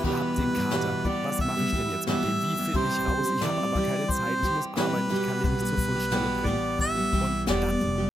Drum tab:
CC |x---------------|----------------|----------------|
SH |--xxx-x-x-xxx-x-|x-x-x-x-x-x-x-x-|x-x-x-x-x-x-x-x-|
SD |---oo-------o---|---oo-------o---|----o-------o---|
BD |o-o---o-o-o-----|o-o---o-o-o-----|o-o---o-o-o-----|